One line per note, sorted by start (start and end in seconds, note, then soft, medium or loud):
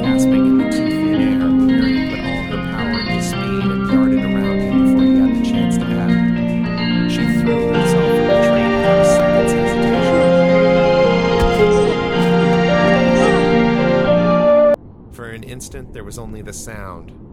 0.00 0.27 C2 medium
0.00 0.31 G3 medium
0.00 0.59 C4 medium
0.00 0.85 D#4 medium
0.05 0.61 C4 loud
0.31 0.54 C2 medium
0.31 1.13 G3 medium
0.58 0.81 D#2 medium
0.58 0.73 A#3 medium
0.58 1.01 D#4 loud
0.73 1.20 C4 soft
0.86 1.09 G1 medium
0.86 1.19 D#4 medium
1.02 1.18 D#4 loud
1.13 1.36 F1 medium
1.13 1.40 G#3 medium
1.13 1.43 C4 loud
1.41 1.64 F1 medium
1.41 2.50 G#3 medium
1.41 1.94 C4 medium
1.68 1.91 F1 medium
1.68 1.82 A#3 medium
1.82 2.23 C4 soft
1.96 2.19 F1 medium
1.96 2.10 D#4 medium
2.10 3.05 F4 medium
2.23 2.46 F1 medium
2.23 2.78 C4 medium
2.50 2.73 F1 medium
2.50 3.32 G#3 medium
2.78 3.01 G#1 loud
2.78 2.93 A#3 medium
2.93 3.40 C4 medium
3.06 3.29 A#1 medium
3.06 3.39 F4 medium
3.33 3.56 C2 medium
3.33 3.60 G3 medium
3.61 3.84 C2 medium
3.61 4.70 G3 medium
3.89 4.12 C2 medium
3.89 4.43 C4 medium
3.89 4.16 C4 loud
4.16 4.39 C2 medium
4.16 4.74 G3 loud
4.16 5.25 D#4 medium
4.43 4.66 C2 medium
4.43 4.98 C4 medium
4.71 4.94 C2 medium
4.71 5.53 G3 medium
4.71 5.00 C4 medium
4.99 5.21 D#2 medium
4.99 5.59 C4 medium
4.99 5.28 C4 loud
5.26 5.49 G#1 medium
5.26 7.19 A#3 medium
5.26 5.59 D#4 medium
5.53 5.76 A#1 loud
5.53 5.81 F3 medium
5.80 6.03 A#1 medium
5.80 6.90 F3 medium
6.08 6.31 A#1 medium
6.08 6.64 A#3 medium
6.36 6.59 A#1 medium
6.36 7.46 D4 medium
6.63 6.86 A#1 medium
6.63 6.77 G#3 medium
6.77 7.17 A#3 medium
6.91 7.13 A#1 medium
6.91 7.74 F3 medium
7.18 7.41 D2 medium
7.18 8.29 A#3 medium
7.46 7.68 F1 medium
7.46 8.56 D4 medium
7.46 7.72 A#4 medium
7.73 7.96 G1 loud
7.73 8.01 G2 medium
7.73 8.01 D3 medium
7.73 8.01 F3 medium
7.73 9.89 A#3 medium
7.73 8.02 A#3 medium
7.73 8.00 D4 medium
7.73 9.89 F4 medium
7.73 9.89 G4 medium
7.73 9.91 G4 medium
7.73 8.30 A#4 loud
7.73 7.99 A#4 medium
7.73 14.01 F5 medium
7.73 9.91 A#5 medium
8.00 8.23 G1 loud
8.00 8.84 F3 medium
8.00 8.27 F3 soft
8.00 8.27 A#3 soft
8.00 8.28 D4 medium
8.00 8.28 A#4 medium
8.28 8.51 G1 medium
8.28 8.56 F3 medium
8.28 8.56 A#3 medium
8.28 9.10 A#3 medium
8.28 8.55 D4 medium
8.28 8.53 A#4 medium
8.28 8.83 D5 loud
8.55 8.78 F1 medium
8.55 8.82 F3 soft
8.55 8.82 A#3 soft
8.55 8.83 D4 soft
8.55 9.37 D4 medium
8.55 8.83 A#4 medium
8.82 9.06 G1 medium
8.82 9.10 G2 medium
8.82 9.10 D3 medium
8.82 9.11 F3 medium
8.82 9.93 F3 medium
8.82 9.11 A#3 medium
8.82 9.10 D4 medium
8.82 9.09 A#4 medium
8.82 9.40 D5 loud
9.10 9.33 G1 medium
9.10 9.37 F3 soft
9.10 9.64 A#3 medium
9.10 9.38 A#3 medium
9.10 9.38 D4 medium
9.10 9.38 A#4 medium
9.38 9.61 G1 medium
9.38 9.66 F3 medium
9.38 9.66 A#3 medium
9.38 9.99 D4 medium
9.38 9.65 D4 medium
9.38 9.96 A#4 loud
9.38 9.63 A#4 medium
9.64 9.89 G1 loud
9.64 9.92 F3 soft
9.64 9.98 A#3 medium
9.64 9.93 A#3 soft
9.64 9.93 D4 soft
9.64 9.93 A#4 medium
9.92 10.16 F1 loud
9.92 10.20 F2 medium
9.92 10.20 C3 medium
9.92 10.20 F3 medium
9.92 10.21 F3 medium
9.92 10.21 G#3 medium
9.92 12.08 C4 medium
9.92 10.20 C4 medium
9.92 12.08 F4 medium
9.92 12.09 G#4 medium
9.92 12.11 G#4 medium
9.92 10.18 G#4 loud
9.92 10.48 C5 loud
9.92 12.11 C6 medium
10.19 10.43 F1 loud
10.19 11.04 F3 medium
10.19 10.46 F3 soft
10.19 10.47 G#3 soft
10.19 10.48 C4 soft
10.19 10.47 G#4 medium
10.47 10.71 F1 loud
10.47 10.75 F3 medium
10.47 10.76 G#3 medium
10.47 11.30 G#3 medium
10.47 10.75 C4 medium
10.47 10.74 G#4 medium
10.47 11.06 C5 loud
10.75 10.99 G1 medium
10.75 11.03 F3 soft
10.75 11.03 G#3 soft
10.75 11.03 C4 soft
10.75 11.57 C4 medium
10.75 11.03 G#4 medium
11.03 11.26 F1 loud
11.03 11.30 F2 medium
11.03 11.30 C3 medium
11.03 11.31 F3 medium
11.03 12.12 F3 medium
11.03 11.31 G#3 medium
11.03 11.29 C4 medium
11.03 11.28 G#4 medium
11.03 11.60 A#4 loud
11.29 11.53 F1 medium
11.29 11.56 F3 soft
11.29 11.84 G#3 medium
11.29 11.57 G#3 medium
11.29 11.58 C4 medium
11.29 11.57 G#4 medium
11.57 11.80 F1 loud
11.57 11.85 F3 medium
11.57 11.85 G#3 medium
11.57 12.19 C4 medium
11.57 11.85 C4 medium
11.57 11.88 G#4 loud
11.57 11.83 G#4 medium
11.85 12.08 F1 loud
11.85 12.13 F3 soft
11.85 12.18 G#3 medium
11.85 12.14 G#3 soft
11.85 12.13 C4 soft
11.85 12.12 G#4 medium
11.85 12.13 A#4 medium
12.12 12.35 G1 medium
12.12 12.41 G2 medium
12.12 12.41 D3 medium
12.12 12.40 F3 medium
12.12 12.41 F3 medium
12.12 14.01 A#3 medium
12.12 12.40 A#3 medium
12.12 12.38 D4 loud
12.12 14.01 F4 medium
12.12 14.03 G4 medium
12.12 14.01 G4 medium
12.12 12.70 A#4 loud
12.12 14.30 A#5 medium
12.39 12.63 G1 medium
12.39 13.23 F3 medium
12.39 12.68 A#3 medium
12.39 12.67 D4 medium
12.66 12.91 G1 loud
12.66 12.95 D3 medium
12.66 12.95 F3 medium
12.66 13.50 A#3 medium
12.66 12.95 A#3 medium
12.66 12.93 D4 medium
12.66 12.97 D5 loud
12.94 13.18 F1 medium
12.94 13.21 F3 soft
12.94 13.22 A#3 medium
12.94 13.22 D4 medium
12.94 13.77 D4 medium
12.94 13.26 C5 loud
13.22 13.45 G1 loud
13.22 13.50 G2 medium
13.22 13.50 D3 medium
13.22 13.50 F3 medium
13.22 14.04 F3 medium
13.22 13.49 A#3 medium
13.22 13.48 D4 medium
13.22 13.79 A#4 loud
13.49 13.72 G1 medium
13.49 13.78 F3 medium
13.49 13.78 A#3 medium
13.49 14.74 A#3 medium
13.49 13.77 D4 medium
13.77 14.00 G1 loud
13.77 14.05 D3 medium
13.77 14.06 F3 medium
13.77 14.06 A#3 medium
13.77 14.74 D4 medium
13.77 14.03 D4 medium
13.77 14.04 C5 medium
14.04 14.27 A#1 loud
14.04 14.38 F3 medium
14.04 14.34 F3 medium
14.04 14.33 G#3 medium
14.04 14.32 D4 medium
14.04 14.32 G#4 medium
14.04 14.32 D5 medium
14.04 14.74 D5 medium